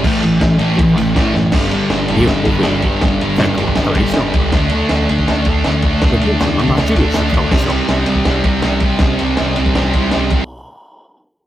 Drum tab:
CC |x---------------|x---------------|----------------|----------------|
RD |--x-x-x-x-x-x---|--x-x-x-x-x-x-x-|x-x-x-x-x-x-x-x-|x-x-x-x-x-x-x-x-|
SD |----o-------o-o-|o---o---o---o---|o---o---o---o---|o---o---o---o---|
BD |o---o---o---o---|o------oo-o---o-|o------oo-o---o-|o------oo-o---o-|

CC |----------------|x---------------|----------------|
RD |x-x-x-x-x-x-x-x-|--x-x-x-x-x-x-x-|x-x-x-x-x-x-x-x-|
SD |o---o---o---o---|o---o---o---o---|o---o---o---o---|
BD |o------oo-o---o-|o------oo-o---o-|o------oo-o---o-|